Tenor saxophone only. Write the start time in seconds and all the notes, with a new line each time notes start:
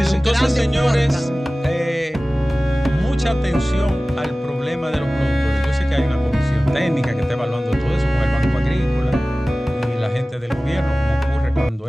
Already playing: C#4
0.41 B3
0.75 D#4
1.09 B3
2.14 C#4
3.20 B3
3.53 D4
3.90 B3
4.93 C#4
5.97 B3
6.32 D#4
6.68 B3
7.74 C#4
8.78 B3
9.13 D4
9.47 B3
10.50 C#4
11.57 B3